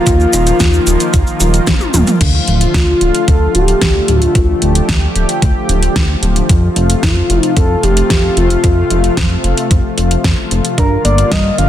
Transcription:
Already playing: analog synth pad D#3 F3 A#3 F4, analog synth lead F4
0.07 analog synth bass D#2, synth arpeggio sound F4, kick, closed hi-hat, shaker
0.20 shaker
0.33 analog synth bass D#1, synth arpeggio sound D#4, closed hi-hat, shaker
0.47 closed hi-hat, shaker
0.60 analog synth bass D#2, synth arpeggio sound A#3, kick, snare, closed hi-hat, shaker
0.74 shaker
0.87 analog synth bass D#1, synth arpeggio sound F3, closed hi-hat, shaker
1.00 closed hi-hat, shaker
1.14 analog synth bass D#2, synth arpeggio sound F4, kick, closed hi-hat, shaker
1.27 shaker
1.40 analog synth bass D#1, synth arpeggio sound F4, closed hi-hat, shaker
1.54 closed hi-hat, shaker
1.67 analog synth bass D#2, synth arpeggio sound A#3, kick, snare, closed hi-hat, high tom, shaker
1.81 high tom, shaker
1.94 analog synth bass D#1, synth arpeggio sound F3, closed hi-hat, mid tom, shaker
2.07 closed hi-hat, mid tom, shaker
2.21 analog synth bass D2, analog synth pad D3 F3 A3 F4, kick, closed hi-hat, crash
2.48 analog synth bass D1, closed hi-hat
2.61 closed hi-hat
2.74 analog synth bass D2, analog synth lead F4, kick, snare, closed hi-hat
3.01 analog synth bass D1, closed hi-hat
3.15 closed hi-hat
3.28 analog synth bass D2, analog synth lead A4, kick, closed hi-hat
3.55 analog synth bass D1, analog synth lead G4, closed hi-hat
3.68 closed hi-hat
3.81 analog synth bass D2, kick, snare, closed hi-hat
4.08 analog synth bass D1, analog synth lead F4, closed hi-hat
4.22 closed hi-hat
4.35 analog synth bass D2, analog synth pad G4, kick, closed hi-hat
4.62 analog synth bass D1, closed hi-hat
4.75 closed hi-hat
4.89 analog synth bass D2, kick, snare, closed hi-hat
5.16 analog synth bass D1, closed hi-hat
5.29 closed hi-hat
5.42 analog synth bass D2, kick, closed hi-hat
5.69 analog synth bass D1, closed hi-hat
5.83 closed hi-hat
5.96 analog synth bass D2, kick, snare, closed hi-hat
6.23 analog synth bass D1, closed hi-hat
6.36 closed hi-hat
6.49 analog synth bass F2, analog synth pad C3 A3 F4, kick, closed hi-hat
6.76 analog synth bass F1, closed hi-hat
6.90 closed hi-hat
7.03 analog synth bass F2, analog synth lead F4, kick, snare, closed hi-hat
7.30 analog synth bass F1, closed hi-hat
7.43 closed hi-hat
7.57 analog synth bass F2, analog synth lead A4, kick, closed hi-hat
7.83 analog synth bass F1, analog synth lead G4, closed hi-hat
7.97 closed hi-hat
8.10 analog synth bass F2, kick, snare, closed hi-hat
8.37 analog synth bass F1, analog synth lead F4, closed hi-hat
8.50 closed hi-hat
8.64 analog synth bass F2, kick, closed hi-hat
8.90 analog synth bass F1, closed hi-hat
9.04 closed hi-hat
9.17 analog synth bass F2, kick, snare, closed hi-hat
9.44 analog synth bass F1, closed hi-hat
9.57 closed hi-hat
9.71 analog synth bass F2, kick, closed hi-hat
9.98 analog synth bass F1, closed hi-hat
10.11 closed hi-hat
10.24 analog synth bass F2, kick, snare, closed hi-hat
10.51 analog synth bass F1, closed hi-hat
10.65 closed hi-hat
10.78 analog synth bass G2, analog synth pad D3 G3 A#3 F4, synth arpeggio sound D4, analog synth lead A#4, kick, closed hi-hat
11.05 analog synth bass G1, synth arpeggio sound A#3, analog synth lead D5, closed hi-hat
11.18 closed hi-hat
11.32 analog synth bass G2, synth arpeggio sound G3, analog synth lead D#5, kick, snare, closed hi-hat
11.58 analog synth bass G1, synth arpeggio sound F3, analog synth lead F5, closed hi-hat

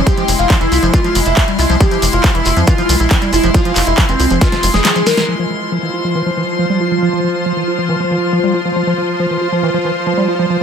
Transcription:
Already playing: ambient pad G#3 E4, string section C6
0.07 acid bass F3, analog synth lead G4, kick, closed hi-hat, shekere
0.17 acid bass F3, closed hi-hat, shekere
0.28 analog synth bass F1, acid bass F3, open hi-hat, shekere
0.39 analog synth bass F1, analog synth lead F4, closed hi-hat, shekere
0.50 acid bass F3, kick, clap, closed hi-hat, shekere
0.61 analog synth bass F1, acid bass E3, analog synth lead E4, closed hi-hat, shekere
0.72 analog synth bass C2, acid bass F4, open hi-hat, shekere
0.83 analog synth bass F1, acid bass F3, closed hi-hat, shekere
0.93 acid bass E3, analog synth lead F4, kick, closed hi-hat, shekere
1.04 acid bass F3, closed hi-hat, shekere
1.15 analog synth bass F1, acid bass E3, open hi-hat, shekere
1.25 analog synth bass F1, analog synth lead E4, closed hi-hat, shekere
1.37 acid bass F3, kick, clap, closed hi-hat, shekere
1.48 acid bass G3, closed hi-hat, shekere
1.59 analog synth bass C2, analog synth lead E4, acid bass F4, open hi-hat, shekere
1.70 analog synth bass C2, acid bass F3, closed hi-hat, shekere
1.80 acid bass F3, analog synth lead G4, kick, closed hi-hat, shekere
1.91 acid bass F3, closed hi-hat, shekere
2.02 analog synth bass F1, acid bass F3, open hi-hat, shekere
2.13 analog synth bass F1, analog synth lead F4, closed hi-hat, shekere
2.24 acid bass F3, kick, clap, closed hi-hat, shekere
2.35 analog synth bass F1, acid bass E3, analog synth lead E4, closed hi-hat, shekere
2.45 analog synth bass F1, acid bass F4, open hi-hat, shekere
2.57 analog synth bass F2, acid bass F3, closed hi-hat, shekere
2.67 acid bass E3, analog synth lead F4, kick, closed hi-hat, shekere
2.78 acid bass F3, closed hi-hat, shekere
2.89 analog synth bass C2, acid bass E3, open hi-hat, shekere
3.00 analog synth bass A#1, analog synth lead E4, closed hi-hat, shekere
3.11 acid bass F3, kick, clap, closed hi-hat, shekere
3.21 acid bass G3, closed hi-hat, shekere
3.33 analog synth bass F1, analog synth lead E4, acid bass F4, open hi-hat, shekere
3.43 analog synth bass F1, acid bass F3, closed hi-hat, shekere
3.54 acid bass F3, analog synth lead F4, kick, closed hi-hat, shekere
3.65 acid bass F3, closed hi-hat, shekere
3.76 analog synth bass F1, acid bass F3, clap, open hi-hat, shekere
3.87 analog synth bass F1, analog synth lead E4, closed hi-hat, shekere
3.98 acid bass F3, kick, clap, closed hi-hat, shekere
4.09 analog synth bass F1, acid bass E3, analog synth lead C4, closed hi-hat, shekere
4.20 analog synth bass C2, acid bass F4, open hi-hat, shekere
4.30 analog synth bass F1, acid bass F3, closed hi-hat, shekere
4.41 acid bass E3, analog synth lead F4, kick, snare, closed hi-hat, shekere
4.52 acid bass F3, snare, closed hi-hat, shekere
4.63 analog synth bass F1, acid bass F3, open hi-hat, shekere
4.74 analog synth bass F1, analog synth lead G#4, snare, closed hi-hat, shekere
4.84 acid bass F3, snare, clap, closed hi-hat, shekere
4.96 acid bass F3, closed hi-hat, shekere
5.06 acid bass G3, analog synth lead A#4, snare, open hi-hat, shekere
5.17 acid bass F3, snare, closed hi-hat, shekere
5.28 ambient pad F3 F4, acid bass F3, string section F4
5.39 acid bass F3
5.50 acid bass F3
5.68 acid bass F3, string section C5
5.83 acid bass E3
5.94 acid bass F4
6.04 acid bass F3
6.15 acid bass E3
6.26 acid bass F3
6.37 acid bass E3
6.59 acid bass F3
6.70 acid bass G3
6.81 acid bass F4
6.91 acid bass F3
7.02 acid bass F3
7.13 acid bass F3
7.24 acid bass F3
7.46 acid bass F3
7.57 acid bass E3
7.67 acid bass F4
7.78 acid bass F3
7.89 acid bass E3
8.00 acid bass F3
8.11 acid bass E3
8.33 acid bass F3
8.44 acid bass G3
8.54 acid bass F4
8.65 acid bass F3
8.76 acid bass F3
8.87 acid bass F3
8.98 acid bass F3
9.20 acid bass F3
9.30 acid bass E3
9.41 acid bass F4
9.52 acid bass F3
9.63 acid bass E3
9.74 acid bass F3
9.85 acid bass E3
10.07 acid bass F3
10.17 acid bass G3
10.28 acid bass F4
10.39 acid bass F3
10.50 acid bass F3

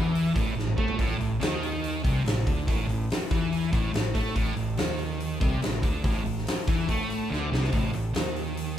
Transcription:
Already playing: fingered electric bass E2, distorted electric guitar E3
0.15 open hi-hat
0.35 fingered electric bass A1, distorted electric guitar A2, kick, open hi-hat
0.56 fingered electric bass A1, distorted electric guitar A2, snare
0.67 mid tom
0.77 fingered electric bass A2, distorted electric guitar A3, kick
0.88 floor tom
0.98 fingered electric bass A1, distorted electric guitar A2, kick, open hi-hat
1.19 fingered electric bass A1, distorted electric guitar A2, open hi-hat
1.40 fingered electric bass D#2, distorted electric guitar D#3, snare, open hi-hat
1.63 open hi-hat
1.84 open hi-hat
2.03 fingered electric bass C2, distorted electric guitar C3, kick, open hi-hat
2.25 fingered electric bass A1, distorted electric guitar A2, snare, open hi-hat
2.47 fingered electric bass D2, distorted electric guitar D3, kick, open hi-hat
2.67 fingered electric bass A1, distorted electric guitar A2, kick, open hi-hat
2.88 fingered electric bass A1, distorted electric guitar A2, open hi-hat
3.10 snare, open hi-hat
3.30 fingered electric bass E2, distorted electric guitar E3, kick, open hi-hat
3.52 open hi-hat
3.72 fingered electric bass A1, distorted electric guitar A2, kick, open hi-hat
3.93 fingered electric bass A1, distorted electric guitar A2, snare, open hi-hat
4.15 fingered electric bass A2, distorted electric guitar A3, kick, open hi-hat
4.36 fingered electric bass A1, distorted electric guitar A2, kick, open hi-hat
4.57 fingered electric bass A1, distorted electric guitar A2, open hi-hat
4.77 fingered electric bass D#2, distorted electric guitar D#3, snare, open hi-hat
4.99 open hi-hat
5.20 open hi-hat
5.40 fingered electric bass C2, distorted electric guitar C3, kick, open hi-hat
5.62 fingered electric bass A1, distorted electric guitar A2, snare, open hi-hat
5.82 fingered electric bass D2, distorted electric guitar D3, kick, open hi-hat
6.03 fingered electric bass A1, distorted electric guitar A2, kick, open hi-hat
6.24 fingered electric bass A1, distorted electric guitar A2, open hi-hat
6.38 snare
6.47 snare, open hi-hat
6.67 fingered electric bass E2, distorted electric guitar E3, kick, open hi-hat
6.88 fingered electric bass A2, distorted electric guitar A3, kick, open hi-hat
7.10 open hi-hat
7.30 fingered electric bass D2, distorted electric guitar D3, snare
7.52 fingered electric bass C2, distorted electric guitar C3, snare
7.64 snare
7.72 fingered electric bass A1, distorted electric guitar A2, kick, open hi-hat
7.93 fingered electric bass A1, distorted electric guitar A2, open hi-hat
8.14 fingered electric bass D#2, distorted electric guitar D#3, snare, open hi-hat
8.36 open hi-hat
8.57 open hi-hat

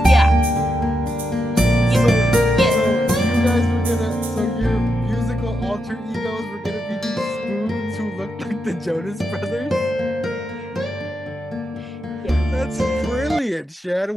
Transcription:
Already playing: steel-string acoustic guitar D3 A#3 D4, harmonium G3 D4 A#4
0.05 upright bass D2, steel-string acoustic guitar G2 G5, shaker
0.31 steel-string acoustic guitar A#3
0.43 shaker
0.56 steel-string acoustic guitar D3, shaker
0.82 steel-string acoustic guitar A#3
1.06 steel-string acoustic guitar D4, shaker
1.19 shaker
1.32 steel-string acoustic guitar A#3
1.57 upright bass A#1, steel-string acoustic guitar A#2 D5, harmonium D3 C4, shaker
1.82 steel-string acoustic guitar A#3
1.94 steel-string acoustic guitar C5, shaker
2.07 steel-string acoustic guitar D3 D5, shaker
2.33 steel-string acoustic guitar A#3 A#4, shaker
2.58 steel-string acoustic guitar C4 C5, shaker
2.71 shaker
2.83 steel-string acoustic guitar A#3, shaker
3.08 upright bass F2, steel-string acoustic guitar A#2 D5, shaker
3.22 shaker
3.34 steel-string acoustic guitar A#3, shaker
3.47 shaker
3.60 steel-string acoustic guitar D3
3.85 steel-string acoustic guitar A#3, shaker
4.11 steel-string acoustic guitar C4, shaker
4.23 shaker
4.35 steel-string acoustic guitar A#3, shaker
4.61 upright bass A#1, steel-string acoustic guitar A#2 D3 A#3 C4
4.65 steel-string acoustic guitar D4
4.87 steel-string acoustic guitar D3
5.13 steel-string acoustic guitar A#3
5.38 steel-string acoustic guitar D4
5.62 steel-string acoustic guitar A#3
5.87 steel-string acoustic guitar C4
6.12 steel-string acoustic guitar G2 A#4
6.39 steel-string acoustic guitar D4
6.64 steel-string acoustic guitar D3 D5
6.90 steel-string acoustic guitar G3
7.02 steel-string acoustic guitar A#3
7.15 steel-string acoustic guitar D3 C5
7.42 steel-string acoustic guitar A#3
7.66 steel-string acoustic guitar G2 A#4
7.93 steel-string acoustic guitar D4
8.18 steel-string acoustic guitar D3
8.45 steel-string acoustic guitar A#3
8.69 steel-string acoustic guitar D3
8.95 steel-string acoustic guitar A#3
9.20 steel-string acoustic guitar G2 D5
9.47 steel-string acoustic guitar D4
9.71 steel-string acoustic guitar D3 C5
9.99 steel-string acoustic guitar A#3
10.23 steel-string acoustic guitar D3 A#4
10.49 steel-string acoustic guitar A#3
10.75 steel-string acoustic guitar G2 D5
11.00 steel-string acoustic guitar D4
11.26 steel-string acoustic guitar D3
11.51 steel-string acoustic guitar A#3
11.76 steel-string acoustic guitar D3
12.04 steel-string acoustic guitar A#3
12.28 steel-string acoustic guitar D2 D3 A3 D4 F4 D5, upright bass D2
12.53 steel-string acoustic guitar D4
12.78 steel-string acoustic guitar D3 C5
13.04 steel-string acoustic guitar A3 D5
13.30 steel-string acoustic guitar D3 F5

